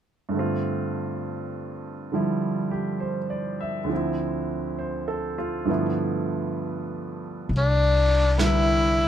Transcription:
0.29 grand piano G2 D3
0.34 grand piano A3 C4
0.39 grand piano F4
2.12 grand piano D3 F3 G3 E4
2.71 grand piano G4
3.00 grand piano C5
3.30 grand piano D5
3.61 grand piano E5
3.84 grand piano D2 D3
3.89 grand piano F3 C4
3.95 grand piano E4
4.79 grand piano C5
5.08 grand piano A4
5.38 grand piano F4
5.65 grand piano G2 D3 F3 A3
5.70 grand piano B3 E4
7.49 upright bass C2, brush sweep
7.57 tenor saxophone D4
8.38 grand piano C3 D3 G3 E4 B4, snare, hi-hat pedal
8.46 tenor saxophone E4

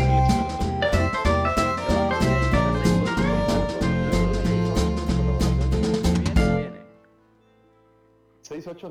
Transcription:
Already playing: upright bass C2, steel-string acoustic guitar C3 G3 A#3 E4 G4, fiddle C5
0.00 pedal steel guitar G5
0.28 upright bass D#2, steel-string acoustic guitar C3 G3 A#3 E4 G4, kick, snare, hi-hat pedal
0.49 snare
0.60 upright bass E2, steel-string acoustic guitar C3 G3 A#3 E4 G4, brush sweep, kick, snare
0.82 fiddle A#4, pedal steel guitar D5
0.92 upright bass F2, steel-string acoustic guitar C3 G3 A#3 E4 G4, fiddle C5, pedal steel guitar E5, kick, snare, hi-hat pedal
1.13 fiddle A4, pedal steel guitar C5, muted upright bass stroke, snare
1.25 upright bass E2, steel-string acoustic guitar C3 G3 A#3 E4 G4, fiddle A#4, pedal steel guitar D5, brush sweep, kick, snare
1.45 fiddle C5, pedal steel guitar E5
1.57 upright bass F2, steel-string acoustic guitar C3 G3 A#3 E4 G4, fiddle C5, pedal steel guitar E5, kick, snare, hi-hat pedal
1.77 fiddle A#4, pedal steel guitar D5, snare
1.89 upright bass E2, steel-string acoustic guitar C3 G3 A#3 E4 G4, brush sweep, kick, snare
2.11 fiddle A4, pedal steel guitar C5
2.20 upright bass C2, steel-string acoustic guitar C3 G3 A#3 E4 G4, fiddle C5, pedal steel guitar E5, kick, snare, hi-hat pedal
2.42 snare
2.51 upright bass A#1, steel-string acoustic guitar D3 F3 A#3 D4 G#4, fiddle A#4, pedal steel guitar D5, brush sweep, kick, snare
2.74 fiddle G#4, pedal steel guitar C5
2.84 upright bass G#1, steel-string acoustic guitar D3 F3 A#3 D4 G#4, kick, snare, hi-hat pedal
3.05 fiddle G4, pedal steel guitar A#4, muted upright bass stroke, snare
3.17 upright bass G1, steel-string acoustic guitar D3 F3 A#3 D4 G#4, fiddle A#4, pedal steel guitar D5, brush sweep, kick, snare
3.48 upright bass F#1, steel-string acoustic guitar D3 F3 A#3 D4 G#4, kick, snare, hi-hat pedal
3.68 muted upright bass stroke, snare
3.81 upright bass F1, steel-string acoustic guitar F3 C4 D#4 A4, fiddle F4, pedal steel guitar C5, brush sweep, kick, snare
4.12 upright bass G1, steel-string acoustic guitar F3 C4 D#4 A4, kick, snare, hi-hat pedal
4.33 snare
4.44 upright bass A1, steel-string acoustic guitar F3 C4 D#4 A4, brush sweep, kick, snare
4.65 snare
4.75 upright bass D2, steel-string acoustic guitar F3 C4 D#4 A4, kick, snare, hi-hat pedal
4.97 snare
5.06 upright bass C2, steel-string acoustic guitar F3 C4 D#4 A4, brush sweep, kick, snare
5.40 upright bass C2, steel-string acoustic guitar F3 C4 D#4 A4, kick, snare, hi-hat pedal
5.60 snare
5.71 upright bass D2, steel-string acoustic guitar F3 C4 D#4 A4, snare
5.83 snare
5.94 snare
6.03 upright bass D#2, steel-string acoustic guitar F3 C4 D#4 A4, snare, hi-hat pedal
6.15 floor tom
6.26 floor tom
6.36 upright bass F1, steel-string acoustic guitar F3 C4 D#4 A4, fiddle D5, pedal steel guitar F5, kick, snare, crash

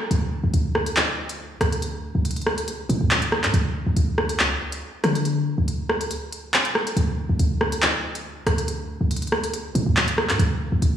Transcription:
0.11 808-style bass D2, closed hi-hat
0.44 808-style bass D2
0.54 808-style bass D2, closed hi-hat
0.75 cross-stick
0.86 closed hi-hat
0.97 clap
1.29 closed hi-hat
1.61 808-style bass D2, cross-stick, closed hi-hat
1.72 closed hi-hat
1.82 closed hi-hat
2.15 808-style bass D2
2.25 closed hi-hat
2.31 closed hi-hat
2.36 closed hi-hat
2.41 closed hi-hat
2.47 cross-stick
2.58 closed hi-hat
2.68 closed hi-hat
2.89 808-style bass A2, closed hi-hat
3.01 808-style bass D2
3.11 clap, closed hi-hat
3.22 closed hi-hat
3.32 cross-stick
3.44 808-style bass A2, clap, closed hi-hat
3.54 808-style bass D2, closed hi-hat
3.86 808-style bass D2
3.96 808-style bass D2, closed hi-hat
4.18 cross-stick
4.29 closed hi-hat
4.39 808-style bass C2, clap
4.51 808-style bass D2
4.72 closed hi-hat
5.04 808-style bass D3, cross-stick, closed hi-hat
5.15 closed hi-hat
5.25 closed hi-hat
5.58 808-style bass D2
5.68 closed hi-hat
5.89 cross-stick
6.01 closed hi-hat
6.11 closed hi-hat
6.32 closed hi-hat
6.54 clap, closed hi-hat
6.65 closed hi-hat
6.75 cross-stick
6.87 closed hi-hat
6.97 808-style bass D2, closed hi-hat
7.29 808-style bass D2
7.39 808-style bass D2, closed hi-hat
7.61 cross-stick
7.72 closed hi-hat
7.82 clap
8.15 closed hi-hat
8.47 808-style bass D2, cross-stick, closed hi-hat
8.58 closed hi-hat
8.68 closed hi-hat
9.01 808-style bass D2
9.11 closed hi-hat
9.16 closed hi-hat
9.22 closed hi-hat
9.27 closed hi-hat
9.32 cross-stick
9.44 closed hi-hat
9.54 closed hi-hat
9.75 808-style bass A2, closed hi-hat
9.86 808-style bass D2
9.96 clap, closed hi-hat
10.08 closed hi-hat
10.18 cross-stick
10.29 808-style bass A2, clap, closed hi-hat
10.39 808-style bass D2, closed hi-hat
10.72 808-style bass D2
10.82 808-style bass D2, closed hi-hat

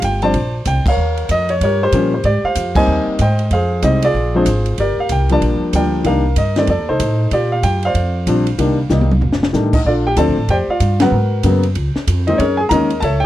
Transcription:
Already playing: grand piano F4 G4
0.02 upright bass G1, grand piano G5, kick, hi-hat pedal, ride
0.22 grand piano F3 G3 C4 D4 C5 D5 A5, ride
0.34 upright bass A#1, kick, ride
0.65 upright bass C2, grand piano G5, kick, hi-hat pedal, ride
0.85 grand piano A#4 F5, muted upright bass stroke, kick, crash
0.90 grand piano C#5
0.97 upright bass D#2
1.18 ride
1.29 upright bass F2, grand piano D#5, kick, hi-hat pedal, ride
1.49 grand piano C#5, ride
1.61 upright bass G2, grand piano G4 C#5, kick, ride
1.65 grand piano A#4
1.83 grand piano G4 C5
1.92 upright bass A#2, grand piano F3 G3 A#3 C#4, kick, hi-hat pedal, ride
2.14 grand piano C5
2.24 upright bass G#2, grand piano G4 D5, kick, ride
2.44 grand piano C5 F5, muted upright bass stroke
2.55 upright bass F2, kick, hi-hat pedal, ride
2.75 grand piano G3 A#3 C4 D#4 C5 D#5 G#5, kick, crash
2.87 upright bass D#2
3.07 muted upright bass stroke
3.19 upright bass G#2, grand piano C5 D#5 G5, kick, hi-hat pedal, ride
3.39 ride
3.51 upright bass F2, grand piano G#4 C5 F5, kick, ride
3.82 upright bass C2, grand piano G3 G#3 C4 D#4 D#5, kick, hi-hat pedal, ride
4.02 grand piano F4 G#4 D5, ride
4.14 upright bass A#1, kick
4.35 grand piano F3 G#3 C4 D4 F4 G#4 C5
4.46 upright bass G#1, kick, hi-hat pedal, ride
4.66 ride
4.78 upright bass G1, grand piano G4 A#4 D5, kick, ride
4.97 grand piano F5, muted upright bass stroke
5.09 upright bass C2, grand piano G5, kick, hi-hat pedal, ride
5.29 grand piano F3 G3 A#3 D4 A5, ride
5.33 grand piano D5
5.41 upright bass A#1, kick, ride
5.61 muted upright bass stroke
5.73 upright bass D2, grand piano F3 G3 A#3 D4 A#4 D5 G5, kick, hi-hat pedal, ride
6.04 upright bass C2, grand piano D#3 G3 A#3 D4 A#4 F5, kick, ride
6.36 upright bass G2, grand piano D#5, kick, hi-hat pedal, ride
6.56 grand piano D#3 G3 A3 C4 D5, snare, ride
6.67 upright bass F2, grand piano A4 D5, kick, ride
6.78 upright bass D#2
6.89 upright bass C2, grand piano D#4 A4 C5
6.99 upright bass A2, kick, hi-hat pedal, ride
7.31 upright bass A#2, grand piano F4 G4 D5, kick, ride
7.52 grand piano F5
7.63 upright bass F#2, grand piano G5, kick, hi-hat pedal, ride
7.83 grand piano C5 D5 F5, ride
7.94 upright bass F2, kick, ride
8.26 upright bass A#1, grand piano F3 G3 C4 D4, kick, hi-hat pedal, ride
8.47 ride
8.58 upright bass C2, grand piano D#3 G3 A#3 D4, kick, ride
8.89 upright bass C2, grand piano D#3 G3 A#3 D#4, snare, hi-hat pedal
9.01 high tom
9.11 mid tom
9.21 upright bass F1, floor tom
9.32 snare
9.43 snare
9.53 upright bass A1, grand piano D#3 G3 A3 D4, snare, hi-hat pedal
9.73 grand piano D#4 D#5, kick, crash
9.85 upright bass A#1, grand piano D4 F4 A4 D5, kick
10.07 grand piano G4 G5
10.16 upright bass D2, grand piano D3 F3 A3 C4 A4 D5 A5, kick, hi-hat pedal, ride
10.27 upright bass A#1
10.37 upright bass A1
10.48 upright bass F2, grand piano G4 C5 D5 G5, kick, ride
10.68 grand piano F4 D5 F5, muted upright bass stroke
10.80 upright bass G2, kick, hi-hat pedal, ride
11.00 grand piano C#3 F#3 A#3 B3 F#4 A#4 B4 F#5, snare, ride
11.11 upright bass G#2
11.43 upright bass F#2, grand piano C#3 F#3 A#3 B3, kick, hi-hat pedal, ride
11.63 ride
11.75 upright bass C#2, kick, ride
11.95 muted upright bass stroke, snare
12.07 upright bass F2, kick, hi-hat pedal, ride
12.27 grand piano D#3 G#3 A#3 C4 D#4 D#5, ride
12.38 upright bass F#2, grand piano C#4 G#4 A#4 C#5, kick, ride
12.57 grand piano G#4 G#5
12.69 upright bass D#2, grand piano D#3 G#3 A#3 C#4 A#4 D#5 A#5, kick, hi-hat pedal, ride
12.90 ride
13.00 upright bass C#2, grand piano A4 E5 A5, kick, ride
13.04 grand piano C#5
13.20 grand piano G5

